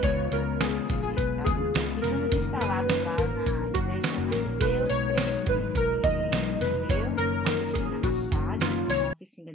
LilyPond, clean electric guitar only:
\new Staff \with { instrumentName = "Clean electric guitar" } { \clef bass \time 4/4 \key fis \major \tempo 4 = 105 <cis gis b eis'>8 <cis gis b eis'>8 <cis gis b eis'>8 <cis gis b eis'>16 <gis b eis'>8. <cis gis b eis'>8 <cis gis b eis'>8 <cis gis b eis'>16 <gis b eis'>16 | <fis, dis ais cis'>8 <fis, dis ais cis'>8 <fis, dis ais cis'>8 <fis, dis ais cis'>16 <dis ais cis'>8. <fis, dis ais cis'>8 <fis, dis ais cis'>8 <fis, dis ais cis'>16 <dis ais cis'>16 | <b, fis gis dis'>8 <b, fis gis dis'>8 <b, fis gis dis'>8 <b, fis gis dis'>16 <fis gis dis'>8. <b, fis gis dis'>8 <b, fis gis dis'>8 <b, fis gis dis'>16 <fis gis dis'>16 | <fis, dis ais cis'>8 <fis, dis ais cis'>8 <fis, dis ais cis'>8 <fis, dis ais cis'>16 <dis ais cis'>8. <fis, dis ais cis'>8 <fis, dis ais cis'>8 <fis, dis ais cis'>16 <dis ais cis'>16 | }